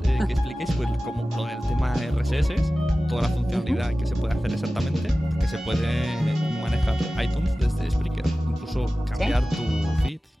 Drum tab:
HH |x-x-x-x-x-x-x-x-|x-x-x-x-x-x-----|x-xxx-xxxxx-xxx-|xxx-xxxxx-xxxxxx|
SD |----o-----o-o---|----o-------oooo|----o-------o---|----o-------oo--|
BD |o-o--------o---o|o-o--------o----|o-o--------o---o|o-o--------o---o|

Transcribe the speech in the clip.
eh, que expliquéis pues como lo del tema RSS, toda la funcionalidad que se puede hacer exactamente, porque se puede manejar iTunes desde Spreaker, incluso cambiar ¿Sí? tu feed.